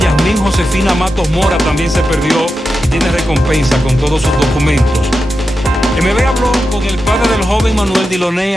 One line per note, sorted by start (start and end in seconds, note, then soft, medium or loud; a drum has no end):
0.00 0.52 A#1 medium
0.00 0.56 A#3 loud
0.00 0.56 C#4 medium
0.00 0.54 D#4 medium
0.00 0.02 G#4 medium
0.00 0.52 G#4 medium
0.00 0.02 C5 loud
0.00 0.52 C5 loud
0.00 kick loud
0.00 closed hi-hat medium
0.00 ride medium
0.00 shaker medium
0.10 snare soft
0.19 snare loud
0.19 closed hi-hat medium
0.19 ride medium
0.27 kick medium
0.27 snare medium
0.27 snare soft
0.36 closed hi-hat medium
0.36 ride medium
0.36 shaker medium
0.45 snare soft
0.53 0.79 G#1 medium
0.53 1.40 G#3 medium
0.53 1.40 C4 medium
0.53 1.40 D#4 medium
0.53 1.40 F4 medium
0.53 1.41 C5 medium
0.53 kick loud
0.53 closed hi-hat loud
0.53 ride medium
0.63 snare soft
0.72 snare soft
0.72 closed hi-hat medium
0.72 ride medium
0.72 shaker medium
0.80 2.20 G#1 medium
0.80 snare medium
0.80 shaker soft
0.89 snare loud
0.89 closed hi-hat loud
0.89 ride medium
0.98 ride soft
1.07 closed hi-hat medium
1.07 ride medium
1.07 shaker medium
1.16 snare soft
1.24 closed hi-hat loud
1.24 ride medium
1.33 snare soft
1.41 1.92 G#3 loud
1.41 1.93 C4 medium
1.41 1.93 D#4 medium
1.41 1.93 F4 medium
1.41 1.93 C5 loud
1.41 kick loud
1.41 closed hi-hat medium
1.41 open hi-hat medium
1.41 shaker medium
1.51 snare soft
1.60 snare loud
1.60 closed hi-hat medium
1.60 ride medium
1.69 kick medium
1.69 snare soft
1.77 closed hi-hat medium
1.77 ride medium
1.77 shaker medium
1.86 ride soft
1.94 2.81 G#3 medium
1.94 2.81 C4 medium
1.94 2.81 D#4 medium
1.94 2.81 F4 medium
1.94 2.82 C5 medium
1.94 kick loud
1.94 closed hi-hat loud
1.94 ride medium
2.04 snare soft
2.13 closed hi-hat medium
2.13 ride medium
2.13 shaker medium
2.22 snare soft
2.22 shaker soft
2.30 snare loud
2.30 closed hi-hat loud
2.30 ride medium
2.39 snare medium
2.48 open hi-hat medium
2.48 ride medium
2.48 shaker medium
2.57 snare medium
2.66 2.85 D#1 loud
2.66 snare medium
2.66 snare soft
2.66 closed hi-hat loud
2.66 ride medium
2.70 snare medium
2.70 ride medium
2.74 snare loud
2.74 ride medium
2.83 3.35 G#1 medium
2.83 kick loud
2.83 closed hi-hat medium
2.83 ride medium
2.83 shaker medium
2.91 3.34 G#3 medium
2.91 3.34 C4 medium
2.91 3.34 D#4 medium
2.91 3.34 F4 medium
2.91 3.35 D#5 medium
2.91 snare soft
3.01 snare loud
3.01 closed hi-hat loud
3.01 ride medium
3.10 kick medium
3.10 snare medium
3.10 snare soft
3.18 snare loud
3.18 closed hi-hat medium
3.18 ride medium
3.18 shaker medium
3.35 4.58 G#1 loud
3.35 4.22 G#3 medium
3.35 4.22 C4 medium
3.35 4.22 D#4 medium
3.35 4.23 F4 medium
3.35 4.23 C5 medium
3.35 kick loud
3.35 closed hi-hat loud
3.35 ride medium
3.45 snare soft
3.54 snare soft
3.54 closed hi-hat medium
3.54 ride medium
3.54 shaker medium
3.63 snare medium
3.63 shaker soft
3.71 snare loud
3.71 closed hi-hat loud
3.71 ride medium
3.80 ride soft
3.89 closed hi-hat medium
3.89 ride medium
3.89 shaker medium
3.98 snare soft
4.07 closed hi-hat loud
4.07 ride medium
4.16 snare soft
4.24 4.75 G#3 loud
4.24 4.75 C4 medium
4.24 4.75 D#4 medium
4.24 4.76 F4 medium
4.24 4.76 C5 loud
4.24 kick loud
4.24 closed hi-hat medium
4.24 open hi-hat medium
4.24 shaker medium
4.33 snare soft
4.42 snare loud
4.42 closed hi-hat medium
4.42 ride medium
4.51 kick medium
4.51 snare soft
4.60 5.02 C2 loud
4.60 closed hi-hat medium
4.60 ride medium
4.60 shaker medium
4.69 ride soft
4.76 5.63 G#3 medium
4.76 5.63 C4 medium
4.76 5.64 D#4 medium
4.76 5.64 F4 medium
4.76 5.64 C5 medium
4.76 kick loud
4.76 closed hi-hat medium
4.76 ride medium
4.86 snare soft
4.95 closed hi-hat medium
4.95 ride medium
4.95 shaker medium
5.04 6.44 G#1 medium
5.04 snare soft
5.04 shaker soft
5.13 snare loud
5.13 closed hi-hat loud
5.13 ride medium
5.21 snare medium
5.30 open hi-hat medium
5.30 ride medium
5.30 shaker medium
5.39 snare medium
5.48 snare soft
5.48 closed hi-hat medium
5.48 ride medium
5.57 snare medium
5.65 6.16 G#3 loud
5.65 6.16 C4 medium
5.65 6.17 D#4 medium
5.65 6.17 F4 medium
5.65 6.17 C5 loud
5.65 kick loud
5.65 closed hi-hat medium
5.65 ride medium
5.65 shaker medium
5.74 snare soft
5.83 snare loud
5.83 closed hi-hat medium
5.83 ride medium
5.92 kick medium
5.92 snare medium
5.92 snare soft
6.01 closed hi-hat medium
6.01 ride medium
6.01 shaker medium
6.10 snare soft
6.18 7.04 G#3 medium
6.18 7.05 C4 medium
6.18 7.05 D#4 medium
6.18 7.05 F4 medium
6.18 7.05 C5 medium
6.18 kick loud
6.18 closed hi-hat medium
6.18 ride medium
6.27 snare soft
6.36 snare soft
6.36 closed hi-hat medium
6.36 ride medium
6.36 shaker medium
6.45 7.44 G#1 medium
6.45 snare medium
6.45 shaker soft
6.54 snare loud
6.54 closed hi-hat medium
6.54 ride medium
6.63 ride soft
6.71 closed hi-hat medium
6.71 ride medium
6.71 shaker medium
6.80 snare soft
6.89 closed hi-hat medium
6.89 ride medium
6.98 snare soft
7.06 7.41 G#3 loud
7.06 7.41 C4 medium
7.06 7.41 D#4 medium
7.06 7.41 F4 medium
7.06 7.41 C5 loud
7.06 kick loud
7.06 closed hi-hat medium
7.06 open hi-hat medium
7.06 shaker medium
7.16 snare soft
7.24 snare loud
7.24 closed hi-hat medium
7.24 ride medium
7.33 kick medium
7.33 snare soft
7.42 7.85 B1 medium
7.42 closed hi-hat medium
7.42 ride medium
7.42 shaker medium
7.51 ride soft
7.59 8.24 A#2 medium
7.59 8.24 C#4 medium
7.59 8.24 D#4 medium
7.59 8.24 F4 medium
7.59 8.24 B4 medium
7.59 kick loud
7.59 closed hi-hat medium
7.59 ride medium
7.69 snare soft
7.77 closed hi-hat medium
7.77 ride medium
7.77 shaker medium
7.86 snare soft
7.86 shaker soft
7.95 snare loud
7.95 closed hi-hat medium
7.95 ride medium
8.04 snare medium
8.04 shaker soft
8.13 open hi-hat medium
8.13 ride medium
8.13 shaker medium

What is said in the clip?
Yasmín Josefina Matos Mora también se perdió y tiene recompensa con todos sus documentos. MB habló con el padre del joven Manuel Diloné,